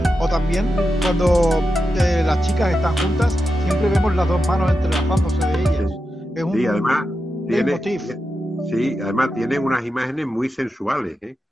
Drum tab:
HH |x-----------x-----------x-----x-x-x-x-----x-----|x-----------x-----------x-----x-x-x-x-----x-----|x-----------x-----------x-----x--x--x-----x-----|------------------------------------------------|
CP |------------------------x-----------------------|------------------------x-----------------------|------------------------x-----------------------|------------------------x-----------------------|
SD |------------------------------------------------|------------------------------------------------|---------------------------------------r--------|------------------------------------------------|
BD |o-----------------------------o-----------------|o-----------------------------o-----------------|o-----------------o-----------o-----------o-----|------------------------------------------------|

HH |------------------------------------------------|
CP |------------------------x-----------------------|
SD |------------------------------------------------|
BD |------------------------------------------------|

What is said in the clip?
o también cuando eh, las chicas están juntas, siempre vemos las dos manos entrelazándose de ellas. Sí, es un, además tiene, sí, además tiene unas imágenes muy sensuales, ¿eh?